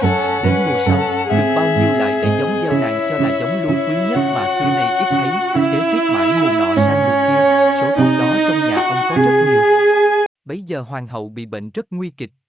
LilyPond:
<<
  \new Staff \with { instrumentName = "Violin" } { \time 6/8 \key cis \minor \tempo 4. = 49 fis''4. e''4 dis''8 | cis''2~ cis''8 r8 | r4 gis''8 r4 gis''8 | r4 gis''8 r4 gis''8 | }
  \new Staff \with { instrumentName = "Violin" } { \time 6/8 \key cis \minor a'8 b'8 a'8 gis'4. | e''4 e''8 fis''4. | e''4. cis''4. | dis''4 fis''8 gis''4. | }
  \new Staff \with { instrumentName = "Viola" } { \time 6/8 \key cis \minor cis'8 cis'8 cis'8 bis8 bis8 bis8 | e'8 e'8 e'8 fis'4. | e'4. cis'4. | dis'4 fis'8 gis'4. | }
  \new Staff \with { instrumentName = "Cello" } { \clef bass \time 6/8 \key cis \minor fis,8 fis,8 fis,8 gis,8 gis,8 gis,8 | cis8 cis8 cis8 cis8 cis8 cis8 | cis4. gis,4. | bis,4. bis,4. | }
>>